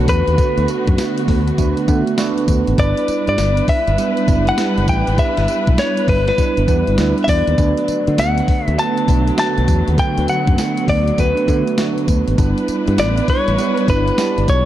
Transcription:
Already playing: D3 A3 B3 D4 F#4 B4
0.08 E2 B4, kick, closed hi-hat, tambourine
0.28 D#2, closed hi-hat
0.38 A3 B3 D4 F#4 B4, kick, closed hi-hat, tambourine
0.58 D2, closed hi-hat
0.68 closed hi-hat, tambourine
0.88 F#2, kick, closed hi-hat
0.98 snare, closed hi-hat, tambourine
1.18 closed hi-hat
1.28 D2, kick, open hi-hat
1.48 closed hi-hat
1.58 D2 A3 B3 D4 F#4 B4, kick, closed hi-hat, tambourine
1.77 closed hi-hat
1.88 D3 A3 B3 D4 F#4 B4, kick, closed hi-hat, tambourine
2.07 closed hi-hat
2.18 A3 B3 D4 F#4 B4, snare, closed hi-hat, tambourine
2.38 closed hi-hat
2.48 D2, kick, closed hi-hat, tambourine
2.67 G#1, closed hi-hat
2.78 G1 G3 B3 D4 E4 B4 D5, kick, closed hi-hat, tambourine
2.97 closed hi-hat
3.08 muted fingered electric bass stroke, closed hi-hat, tambourine
3.27 G2 D5, closed hi-hat
3.38 G1, snare, closed hi-hat, tambourine
3.57 closed hi-hat
3.68 E5, kick, open hi-hat
3.87 G1, closed hi-hat
3.98 G3 B3 D4 E4 B4, closed hi-hat, tambourine
4.17 closed hi-hat
4.27 F#1 G3 B3 D4 E4 B4, kick, closed hi-hat, tambourine
4.47 F#5, closed hi-hat
4.58 G3 B3 D4 E4 B4, snare, closed hi-hat, tambourine
4.78 F#1, closed hi-hat
4.88 A1 G5, kick, closed hi-hat, tambourine
5.07 G#1, closed hi-hat
5.18 G3 B3 D4 E4 B4 E5, kick, closed hi-hat, tambourine
5.37 G1, snare, closed hi-hat
5.48 closed hi-hat, tambourine
5.67 B1, kick, closed hi-hat
5.78 C#5, snare, closed hi-hat, tambourine
5.97 closed hi-hat
6.08 G1 B4, kick, open hi-hat
6.28 B4, snare, closed hi-hat
6.38 G3 B3 D4 E4 B4, kick, closed hi-hat, tambourine
6.57 G1, closed hi-hat
6.68 E2 G3 B3 D4 E4 B4, kick, closed hi-hat, tambourine
6.87 G1, closed hi-hat
6.98 D2 G3 B3 D4 E4 B4, snare, closed hi-hat, tambourine
7.18 closed hi-hat
7.24 E2 E5, kick, open hi-hat, tambourine
7.29 D5
7.47 D#2, closed hi-hat
7.58 D2 D3 F#3 A3 B3 D4 F#4 B4, kick, closed hi-hat, tambourine
7.77 closed hi-hat
7.88 muted fingered electric bass stroke, closed hi-hat, tambourine
8.07 D3, closed hi-hat
8.18 D2 F#5, snare, closed hi-hat, tambourine
8.38 closed hi-hat
8.48 kick, open hi-hat
8.66 D2 E5, closed hi-hat
8.78 A3 B3 D4 F#4 B4 A5, closed hi-hat, tambourine
8.97 closed hi-hat
9.08 B1 A3 B3 D4 F#4 B4, kick, closed hi-hat, tambourine
9.28 closed hi-hat
9.38 A3 B3 D4 F#4 B4 A5, snare, closed hi-hat, tambourine
9.58 B1, closed hi-hat
9.68 E2, kick, closed hi-hat, tambourine
9.88 D#2, closed hi-hat
9.98 F#3 A3 B3 D4 B4 G5, kick, closed hi-hat, tambourine
10.18 D2, closed hi-hat
10.28 F#5, closed hi-hat, tambourine
10.47 F#2, kick, closed hi-hat
10.58 snare, closed hi-hat, tambourine
10.77 closed hi-hat
10.88 D2 D5, kick, open hi-hat
11.08 closed hi-hat
11.18 D2 A3 B3 D4 F#4 B4, kick, closed hi-hat, tambourine
11.37 closed hi-hat
11.48 D3 A3 B3 D4 F#4 B4, kick, closed hi-hat, tambourine
11.68 closed hi-hat
11.78 A3 B3 D4 F#4 B4, snare, closed hi-hat, tambourine
11.98 closed hi-hat
12.08 D2, kick, closed hi-hat, tambourine
12.28 G#1, closed hi-hat
12.38 G1 G3 B3 D4 E4 B4, kick, closed hi-hat, tambourine
12.58 closed hi-hat
12.68 muted fingered electric bass stroke, closed hi-hat, tambourine
12.88 G2, closed hi-hat
12.98 A1 D5, snare, closed hi-hat, tambourine
13.18 closed hi-hat
13.28 C#5, kick, open hi-hat
13.48 A1, closed hi-hat
13.58 G3 B3 D4 E4 B4, closed hi-hat, tambourine
13.77 closed hi-hat
13.88 G1 G3 B3 D4 E4 B4, kick, closed hi-hat, tambourine
14.08 closed hi-hat
14.18 G3 B3 D4 E4 D5, snare, closed hi-hat, tambourine
14.38 G1, closed hi-hat
14.48 B1 C#5, kick, closed hi-hat, tambourine

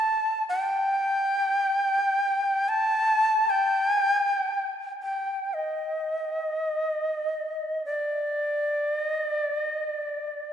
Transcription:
Already playing: A5
0.49 G5
2.69 A5
3.50 G5
3.92 G#5
4.03 G5
4.15 G#5
4.27 G5
5.02 G5
5.45 G5
5.54 D#5
7.85 D5
9.02 D#5
9.26 D5
9.66 D#5
9.90 D5

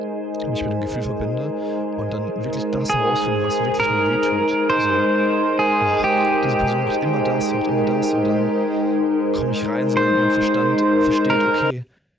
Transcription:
Already playing: G#3 D#4 A#4 C5
2.90 G#4
3.80 A#4
4.70 C5
5.59 G#4
6.04 G4
9.97 C5
11.30 A#4

